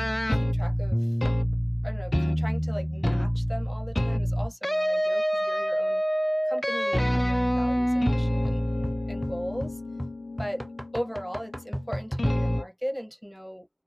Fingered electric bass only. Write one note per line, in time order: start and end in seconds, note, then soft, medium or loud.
0.00 0.28 C2 medium
0.32 0.89 A#1 loud
0.92 1.20 A#2 loud
1.22 2.09 A#1 loud
2.14 3.01 D#2 loud
3.03 3.92 A#1 medium
3.97 4.43 A#1 loud
6.94 8.02 B1 medium
8.06 12.11 A#1 loud
12.23 12.56 A#1 medium